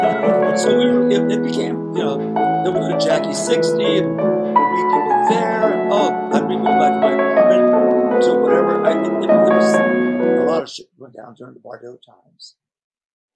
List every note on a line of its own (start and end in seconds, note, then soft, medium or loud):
0.00 0.26 C#2 medium
0.00 0.21 C#3 soft
0.00 0.21 A3 soft
0.00 0.21 A4 soft
0.00 0.04 E5 medium
0.00 0.24 E5 medium
0.00 0.26 F#5 medium
0.23 0.65 D2 medium
0.23 0.63 F#3 soft
0.23 0.63 A3 soft
0.23 0.63 A4 soft
0.23 0.44 D5 medium
0.42 0.65 C#5 medium
0.64 1.10 E2 soft
0.64 1.54 B4 medium
1.11 1.51 E3 soft
1.11 1.52 G#3 soft
1.11 1.52 E4 soft
1.55 1.94 E3 soft
1.55 1.94 G#3 soft
1.55 1.94 E4 soft
1.96 2.37 A1 soft
1.96 2.37 A2 soft
1.96 2.38 A4 medium
2.36 2.74 E3 soft
2.36 2.74 A3 soft
2.36 2.74 C#4 soft
2.36 2.76 F#5 medium
2.75 3.08 E3 soft
2.75 3.09 A3 soft
2.75 3.09 C#4 soft
2.75 2.94 E5 medium
2.92 3.11 D5 medium
3.10 3.48 C#1 soft
3.10 3.48 C#2 soft
3.10 3.47 E5 medium
3.47 3.83 E3 soft
3.47 3.83 A3 soft
3.47 3.83 E4 soft
3.47 3.86 B4 medium
3.84 4.18 E3 soft
3.84 4.18 A3 soft
3.84 4.18 E4 soft
3.84 4.20 C#5 medium
4.18 4.57 D1 soft
4.18 4.57 D2 soft
4.18 4.57 D5 medium
4.56 4.92 A3 soft
4.56 4.92 D4 soft
4.56 4.92 F#4 soft
4.56 4.94 B5 medium
4.93 5.26 A3 soft
4.93 5.26 D4 soft
4.93 5.26 F#4 soft
4.93 5.11 A5 medium
5.10 5.28 G#5 medium
5.27 5.63 F#1 soft
5.27 5.63 F#2 soft
5.27 5.63 A5 medium
5.62 5.96 A3 soft
5.62 5.96 D4 soft
5.62 5.96 F#4 soft
5.62 5.98 E5 medium
5.97 6.29 A3 soft
5.97 6.30 D4 soft
5.97 6.30 F#4 soft
5.97 6.32 F#5 medium
6.31 6.67 A1 soft
6.31 6.67 A2 soft
6.31 6.67 A4 medium
6.66 7.01 A3 soft
6.66 7.01 C#4 soft
6.66 7.01 F#4 soft
6.66 7.04 F#5 medium
7.02 7.35 A3 soft
7.02 7.36 C#4 soft
7.02 7.36 F#4 soft
7.02 7.21 E5 medium
7.19 7.37 C#5 medium
7.37 7.74 B0 soft
7.37 7.74 B1 medium
7.37 7.74 D#5 medium
7.73 8.09 A3 soft
7.73 8.10 C4 soft
7.73 8.10 F#4 soft
7.73 8.12 A4 medium
8.11 8.46 A3 soft
8.11 8.46 C4 soft
8.11 8.47 F#4 soft
8.11 8.48 B4 medium
8.47 8.87 C#1 soft
8.47 8.87 C#2 medium
8.47 8.87 G#4 medium
8.86 9.27 G#3 soft
8.86 9.27 C#4 soft
8.86 9.27 E4 soft
8.86 9.30 E5 medium
9.29 9.74 A1 medium
9.29 9.74 A2 medium
9.29 9.71 F#3 soft
9.29 9.72 E4 soft
9.29 9.72 F#4 soft
9.29 9.52 D#5 medium
9.50 9.72 C#5 medium
9.74 10.21 B0 soft
9.74 10.21 B1 soft
9.74 10.21 C#5 medium
10.20 10.61 F#3 soft
10.20 10.61 E4 soft
10.20 10.61 F#4 soft
10.20 10.61 B4 medium